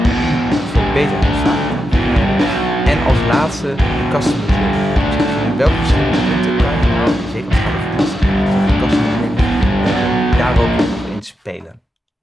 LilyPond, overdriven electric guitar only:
\new Staff \with { instrumentName = "Overdriven electric guitar" } { \clef bass \time 4/4 \key e \minor \tempo 4 = 128 <e, b, e>4 r8 <g, d g>4 <d a d'>4 <e, b,>8 | <e, b, e>8 <g, d g>8 <b, fis b>4 <e, b, e>8 <ais, f ais>8 r4 | <e, b, e>4 r8 <g, d g>4 <d a d'>4 <e, b,>8 | <e, b, e>8 <g, d g>8 <b, fis b>4 <e, b, e>8 <ais, f ais>8 r4 |
<e, b, e>4 r8 <g, d g>4 <d a d'>4 <e, b,>8 | <e, b, e>8 <g, d g>8 <b, fis b>4 <e, b, e>8 <ais, f ais>8 r4 | }